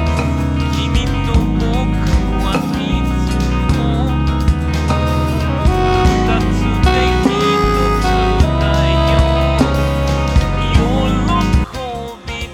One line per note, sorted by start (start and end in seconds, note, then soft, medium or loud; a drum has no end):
0.00 0.97 D#2 medium
0.00 0.15 C#3 medium
0.00 0.16 C#3 medium
0.00 0.36 E3 medium
0.00 1.36 E3 medium
0.00 0.18 G#3 medium
0.00 0.18 B3 medium
0.00 0.94 B3 soft
0.00 0.56 D#4 medium
0.00 0.56 E4 medium
0.00 1.36 D#5 medium
0.16 1.06 B2 medium
0.16 1.42 C#3 medium
0.16 1.05 C#3 medium
0.16 1.06 G#3 medium
0.16 1.06 B3 medium
0.16 0.24 D#4 medium
0.16 cross-stick loud
0.16 closed hi-hat medium
0.26 1.10 C#4 medium
0.37 0.74 E3 medium
0.56 1.13 D#4 medium
0.75 1.42 E3 medium
0.95 1.30 F#1 medium
0.95 2.12 B3 medium
0.95 kick medium
0.95 closed hi-hat medium
1.14 1.73 D#4 medium
1.33 2.09 G#1 medium
1.33 2.51 G#2 medium
1.33 2.23 D#3 medium
1.33 2.23 F#3 medium
1.33 2.24 G#3 medium
1.33 2.24 B3 medium
1.33 2.24 D#4 medium
1.33 kick medium
1.33 closed hi-hat medium
1.55 1.91 F#3 medium
1.73 2.32 D#4 medium
1.93 2.70 F#3 medium
2.13 2.48 G#1 medium
2.13 3.29 B3 soft
2.13 kick medium
2.13 closed hi-hat medium
2.32 2.90 D#4 medium
2.52 3.77 G#2 medium
2.52 3.41 D#3 medium
2.52 3.41 F#3 medium
2.52 3.41 G#3 medium
2.52 3.42 B3 medium
2.52 3.42 C#4 medium
2.52 cross-stick loud
2.52 closed hi-hat medium
2.71 3.09 F#3 medium
2.90 3.66 B1 medium
2.90 3.51 D#4 medium
3.11 3.77 F#3 medium
3.29 4.48 B3 medium
3.29 closed hi-hat medium
3.51 3.92 D#4 medium
3.69 4.49 C#2 medium
3.69 4.87 C#3 medium
3.69 4.58 C#3 medium
3.69 4.59 E3 medium
3.69 4.59 G#3 medium
3.69 4.59 B3 medium
3.69 kick medium
3.69 closed hi-hat medium
3.73 4.60 D#4 medium
3.89 4.27 E3 soft
4.09 4.68 D#4 medium
4.28 5.06 E3 medium
4.48 5.67 D#2 loud
4.48 5.66 B3 medium
4.48 kick medium
4.48 closed hi-hat medium
4.68 5.28 D#4 medium
4.88 5.76 B2 medium
4.88 5.76 C#3 medium
4.88 6.13 C#3 medium
4.88 5.77 G#3 medium
4.88 5.77 B3 medium
4.88 5.34 D#4 medium
4.88 5.78 D#4 medium
4.88 cross-stick loud
4.88 closed hi-hat medium
5.09 5.46 E3 medium
5.29 5.84 D#4 medium
5.29 5.40 E4 medium
5.39 5.51 D#4 medium
5.47 6.13 E3 soft
5.47 5.60 C#4 medium
5.59 5.69 D#4 medium
5.65 6.01 F#1 medium
5.65 6.23 B3 soft
5.65 6.45 F#4 loud
5.65 kick medium
5.65 closed hi-hat medium
5.85 6.61 D#4 medium
6.05 6.79 G#1 medium
6.05 7.21 G#2 medium
6.05 6.94 D#3 medium
6.05 6.94 F#3 medium
6.05 6.94 G#3 medium
6.05 6.94 B3 medium
6.05 6.12 C#4 medium
6.05 8.38 G#4 medium
6.05 8.38 F#5 medium
6.05 8.39 B5 medium
6.05 kick loud
6.05 crash medium
6.13 6.98 D#4 medium
6.24 6.81 B3 medium
6.42 7.61 F#3 medium
6.61 7.00 D#4 medium
6.81 7.19 B1 loud
6.81 7.42 B3 medium
6.81 kick medium
6.81 closed hi-hat medium
6.86 7.21 F#4 loud
7.01 7.80 D#4 medium
7.22 8.48 G#2 medium
7.22 8.11 D#3 medium
7.22 8.11 F#3 medium
7.22 8.12 G#3 medium
7.22 8.12 B3 medium
7.22 8.13 C#4 medium
7.22 snare loud
7.22 closed hi-hat medium
7.26 7.99 G#4 loud
7.42 7.99 B3 medium
7.62 8.37 G#1 medium
7.62 8.48 F#3 medium
7.80 8.18 D#4 medium
7.99 8.57 B3 medium
7.99 closed hi-hat medium
8.04 8.39 F#4 loud
8.18 8.80 D#4 medium
8.37 10.33 C#2 loud
8.37 9.56 C#3 medium
8.37 9.29 C#3 medium
8.37 9.29 E3 medium
8.37 10.73 B4 medium
8.37 10.73 D#5 medium
8.37 10.73 D#6 medium
8.37 kick loud
8.37 closed hi-hat medium
8.42 9.30 G#3 medium
8.42 9.30 B3 medium
8.42 9.62 E4 loud
8.42 9.30 D#5 medium
8.58 9.17 B3 medium
8.77 9.96 E3 medium
8.97 9.36 D#4 medium
9.18 9.78 B3 medium
9.18 kick medium
9.18 closed hi-hat medium
9.36 10.17 D#4 medium
9.57 10.83 C#3 medium
9.57 10.47 C#3 medium
9.57 10.47 E3 medium
9.57 10.48 G#3 medium
9.57 10.48 B3 medium
9.57 10.47 C#4 medium
9.57 10.48 D#4 medium
9.57 snare loud
9.57 closed hi-hat medium
9.78 10.36 B3 medium
9.98 10.84 E3 medium
10.18 10.57 D#4 medium
10.36 10.76 F#1 medium
10.36 10.96 B3 medium
10.36 kick medium
10.36 closed hi-hat medium
10.57 11.35 D#4 medium
10.75 11.50 G#1 loud
10.75 11.64 G#2 medium
10.75 11.64 D#3 medium
10.75 11.64 F#3 medium
10.75 11.64 G#3 medium
10.75 11.64 B3 medium
10.75 11.64 D#4 loud
10.75 11.64 G#4 medium
10.75 11.64 F#5 medium
10.75 11.64 B5 medium
10.75 kick loud
10.75 closed hi-hat medium
10.96 11.55 B3 medium
11.16 11.64 F#3 medium
11.35 11.64 D#4 medium
11.53 11.64 B1 loud
11.53 11.64 B3 medium
11.53 kick medium
11.53 closed hi-hat medium